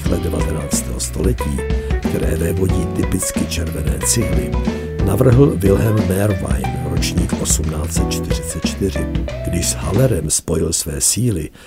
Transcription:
0.04 0.56 E2 medium
0.04 0.53 E3 medium
0.04 0.54 B3 medium
0.04 0.54 D4 medium
0.04 0.14 F#4 medium
0.04 kick loud
0.04 crash medium
0.14 0.58 G4 medium
0.39 0.60 B4 medium
0.39 kick medium
0.39 ride medium
0.58 1.40 C#5 loud
0.58 muted fingered electric bass stroke soft
0.71 1.34 B1 medium
0.71 snare medium
0.71 hi-hat pedal medium
0.71 ride medium
1.03 ride medium
1.24 kick medium
1.24 ride soft
1.38 2.00 C#2 medium
1.38 1.46 B4 medium
1.38 ride medium
1.58 1.91 A4 medium
1.70 kick medium
1.70 snare soft
1.70 ride soft
1.90 1.97 F#4 medium
1.90 kick medium
1.90 ride soft
2.02 2.66 E2 medium
2.02 2.57 G4 medium
2.02 snare medium
2.02 hi-hat pedal medium
2.02 ride medium
2.23 kick loud
2.36 snare soft
2.36 ride medium
2.57 ride soft
2.68 3.19 F#2 medium
2.68 3.17 E3 medium
2.68 3.17 A3 medium
2.68 3.18 C#4 medium
2.68 3.19 F#4 loud
2.68 kick loud
2.68 ride medium
3.03 3.09 B4 loud
3.03 kick medium
3.03 ride medium
3.22 3.98 C#5 loud
3.22 muted fingered electric bass stroke soft
3.34 3.98 E2 medium
3.34 snare medium
3.34 hi-hat pedal soft
3.34 ride medium
3.67 ride medium
3.87 kick medium
3.87 ride soft
4.01 4.64 B1 loud
4.01 4.21 B4 medium
4.01 ride medium
4.20 4.54 C#5 loud
4.20 snare soft
4.32 4.81 D#3 medium
4.32 4.82 A3 medium
4.32 4.83 B3 medium
4.32 4.83 F#4 medium
4.32 kick medium
4.32 snare soft
4.32 ride soft
4.52 4.68 B4 medium
4.52 kick medium
4.52 snare soft
4.52 ride soft
4.65 5.30 D#2 loud
4.65 5.16 A4 medium
4.65 snare loud
4.65 hi-hat pedal medium
4.65 ride medium
4.99 5.48 B3 medium
4.99 5.49 D4 medium
4.99 5.48 E4 medium
4.99 5.49 G4 medium
4.99 kick medium
4.99 ride medium
5.32 5.82 E2 loud
5.32 kick loud
5.32 ride medium
5.64 5.90 E3 medium
5.64 5.91 B3 medium
5.64 5.91 D4 medium
5.64 5.92 G4 medium
5.64 5.84 B4 medium
5.64 kick medium
5.64 ride medium
5.85 6.30 C#5 medium
5.85 muted fingered electric bass stroke soft
5.85 ride soft
5.97 6.62 G2 medium
5.97 snare medium
5.97 hi-hat pedal medium
5.97 ride medium
6.30 6.40 D5 medium
6.30 ride medium
6.51 kick medium
6.51 ride soft
6.64 7.28 B2 medium
6.64 7.59 G5 medium
6.64 ride medium
6.96 7.22 E3 medium
6.96 7.23 B3 medium
6.96 7.23 D4 soft
6.96 7.23 E4 medium
6.96 kick medium
6.96 snare soft
6.96 ride medium
7.18 kick medium
7.18 snare soft
7.30 7.94 E2 loud
7.30 snare loud
7.30 hi-hat pedal soft
7.30 ride medium
7.50 kick medium
7.63 snare soft
7.63 ride medium
7.84 ride soft
7.96 8.46 E2 medium
7.96 8.21 E3 medium
7.96 8.22 B3 medium
7.96 8.22 D4 medium
7.96 8.22 F#4 loud
7.96 kick loud
7.96 ride medium
8.30 8.50 B4 medium
8.30 kick medium
8.30 ride medium
8.50 8.95 C#5 medium
8.50 muted fingered electric bass stroke soft
8.50 ride soft
8.62 9.26 C#2 loud
8.62 snare loud
8.62 hi-hat pedal medium
8.62 ride medium
8.95 9.20 E3 medium
8.95 9.20 B3 medium
8.95 9.21 D4 medium
8.95 9.22 E4 medium
8.95 9.05 D5 medium
8.95 ride medium
9.15 kick medium
9.15 ride soft
9.28 9.92 B1 medium
9.28 10.23 E5 medium
9.28 ride medium
9.62 snare soft
9.62 ride medium
9.81 snare soft
9.81 ride soft
9.94 10.25 C#2 loud
9.94 snare medium
9.94 hi-hat pedal medium
9.94 ride medium

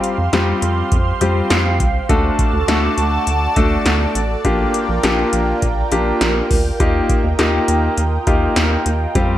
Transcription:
0.00 0.15 G3 medium
0.00 0.15 C4 medium
0.00 0.15 F4 medium
0.00 0.15 G4 medium
0.00 2.05 G4 medium
0.00 2.07 C5 medium
0.00 2.05 F5 medium
0.00 2.07 C6 medium
0.00 closed hi-hat medium
0.18 0.29 F2 loud
0.33 0.53 F2 loud
0.33 0.94 G3 medium
0.33 0.94 C4 medium
0.33 0.94 F4 medium
0.33 0.94 G4 medium
0.33 snare loud
0.33 closed hi-hat medium
0.62 0.83 F2 loud
0.62 closed hi-hat medium
0.92 1.12 F2 loud
0.92 kick loud
0.92 closed hi-hat medium
1.21 1.42 F2 loud
1.21 1.82 G3 medium
1.21 1.82 C4 medium
1.21 1.82 F4 medium
1.21 1.82 G4 medium
1.21 closed hi-hat medium
1.50 1.82 F2 loud
1.50 snare loud
1.50 closed hi-hat medium
1.80 2.01 C2 medium
1.80 kick medium
1.80 closed hi-hat medium
2.09 2.30 D2 loud
2.09 2.50 A3 medium
2.09 2.50 D4 medium
2.09 2.50 F#4 medium
2.09 4.42 F#4 medium
2.09 2.50 A4 medium
2.09 4.42 A4 medium
2.09 6.76 D5 medium
2.09 4.42 A5 medium
2.09 kick loud
2.09 closed hi-hat medium
2.39 kick loud
2.39 closed hi-hat medium
2.53 2.64 D2 loud
2.68 2.89 D2 loud
2.68 3.29 A3 medium
2.68 3.29 D4 medium
2.68 3.29 F#4 medium
2.68 3.29 A4 medium
2.68 snare loud
2.68 closed hi-hat medium
2.98 3.18 D2 loud
2.98 closed hi-hat medium
3.27 3.48 D2 loud
3.27 closed hi-hat medium
3.56 3.77 D2 medium
3.56 4.17 A3 medium
3.56 4.17 D4 medium
3.56 4.17 F#4 medium
3.56 4.17 A4 medium
3.56 kick loud
3.56 closed hi-hat medium
3.86 4.07 D2 loud
3.86 snare loud
3.86 closed hi-hat medium
4.15 4.36 A1 loud
4.15 closed hi-hat medium
4.45 4.65 A#1 loud
4.45 4.85 A#3 medium
4.45 4.85 D4 medium
4.45 4.85 F4 medium
4.45 9.38 F4 medium
4.45 4.85 G4 medium
4.45 6.78 A#4 medium
4.45 9.38 G5 medium
4.45 kick loud
4.45 closed hi-hat medium
4.74 closed hi-hat medium
4.89 4.99 A#1 loud
5.03 5.24 A#1 loud
5.03 5.64 A#3 medium
5.03 5.64 D4 medium
5.03 5.64 F4 medium
5.03 5.64 G4 loud
5.03 snare loud
5.03 closed hi-hat medium
5.33 5.54 A#1 loud
5.33 closed hi-hat medium
5.62 5.83 A#1 loud
5.62 kick loud
5.62 closed hi-hat medium
5.92 6.12 A#1 medium
5.92 6.53 A#3 medium
5.92 6.53 D4 medium
5.92 6.53 F4 medium
5.92 6.53 G4 medium
5.92 closed hi-hat medium
6.21 6.42 A#1 loud
6.21 snare loud
6.21 closed hi-hat medium
6.51 6.71 D2 medium
6.51 kick medium
6.51 open hi-hat medium
6.80 7.01 D#2 loud
6.80 7.21 A#3 medium
6.80 7.21 D#4 medium
6.80 7.21 F4 medium
6.80 7.21 G4 medium
6.80 9.13 A#4 medium
6.80 9.13 D#5 medium
6.80 kick loud
6.80 closed hi-hat medium
7.09 kick loud
7.09 closed hi-hat medium
7.24 7.34 D#2 loud
7.39 7.59 D#2 loud
7.39 8.00 A#3 medium
7.39 8.00 D#4 medium
7.39 8.00 F4 medium
7.39 8.00 G4 medium
7.39 snare loud
7.39 closed hi-hat medium
7.68 7.89 D#2 loud
7.68 closed hi-hat medium
7.98 8.18 D#2 loud
7.98 closed hi-hat medium
8.27 8.48 D#2 loud
8.27 8.88 A#3 medium
8.27 8.88 D#4 medium
8.27 8.88 F4 medium
8.27 8.88 G4 medium
8.27 kick loud
8.27 closed hi-hat medium
8.56 8.77 D#2 loud
8.56 snare loud
8.56 closed hi-hat medium
8.86 9.07 D#2 medium
8.86 closed hi-hat medium
9.15 9.36 F2 loud
9.15 9.38 G3 medium
9.15 9.38 C4 medium
9.15 9.38 F4 medium
9.15 9.38 G4 medium
9.15 9.38 C5 medium
9.15 kick loud
9.15 closed hi-hat medium

